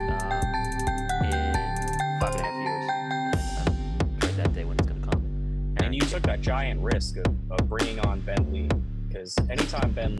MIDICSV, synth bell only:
0, 0, Header, 1, 2, 480
1, 0, Start_track
1, 0, Tempo, 447761
1, 1652, Time_signature, 4, 2, 24, 8
1, 10910, End_track
2, 0, Start_track
2, 0, Title_t, "Synth bell"
2, 0, Program_c, 0, 98
2, 0, Note_on_c, 0, 81, 96
2, 0, Note_on_c, 0, 93, 71
2, 294, Note_off_c, 0, 81, 0
2, 298, Note_off_c, 0, 93, 0
2, 328, Note_on_c, 0, 79, 65
2, 337, Note_on_c, 0, 91, 55
2, 548, Note_off_c, 0, 79, 0
2, 553, Note_off_c, 0, 91, 0
2, 575, Note_on_c, 0, 81, 72
2, 584, Note_on_c, 0, 93, 54
2, 912, Note_off_c, 0, 81, 0
2, 917, Note_off_c, 0, 93, 0
2, 932, Note_on_c, 0, 79, 66
2, 940, Note_on_c, 0, 91, 58
2, 1150, Note_off_c, 0, 79, 0
2, 1155, Note_off_c, 0, 91, 0
2, 1172, Note_on_c, 0, 78, 76
2, 1181, Note_on_c, 0, 90, 58
2, 1390, Note_off_c, 0, 78, 0
2, 1395, Note_off_c, 0, 90, 0
2, 1419, Note_on_c, 0, 79, 84
2, 1427, Note_on_c, 0, 91, 68
2, 1634, Note_off_c, 0, 79, 0
2, 1638, Note_off_c, 0, 91, 0
2, 1654, Note_on_c, 0, 81, 86
2, 1663, Note_on_c, 0, 93, 82
2, 2104, Note_off_c, 0, 81, 0
2, 2109, Note_off_c, 0, 93, 0
2, 2142, Note_on_c, 0, 79, 85
2, 2151, Note_on_c, 0, 91, 66
2, 2356, Note_off_c, 0, 79, 0
2, 2360, Note_off_c, 0, 91, 0
2, 2364, Note_on_c, 0, 84, 72
2, 2372, Note_on_c, 0, 72, 57
2, 2586, Note_off_c, 0, 84, 0
2, 2590, Note_off_c, 0, 72, 0
2, 2610, Note_on_c, 0, 82, 85
2, 2619, Note_on_c, 0, 94, 65
2, 2829, Note_off_c, 0, 82, 0
2, 2834, Note_off_c, 0, 94, 0
2, 2852, Note_on_c, 0, 81, 72
2, 2860, Note_on_c, 0, 93, 59
2, 3070, Note_off_c, 0, 81, 0
2, 3075, Note_off_c, 0, 93, 0
2, 3092, Note_on_c, 0, 79, 79
2, 3101, Note_on_c, 0, 91, 63
2, 3310, Note_off_c, 0, 79, 0
2, 3315, Note_off_c, 0, 91, 0
2, 3330, Note_on_c, 0, 79, 82
2, 3338, Note_on_c, 0, 91, 64
2, 3549, Note_off_c, 0, 79, 0
2, 3553, Note_off_c, 0, 91, 0
2, 10910, End_track
0, 0, End_of_file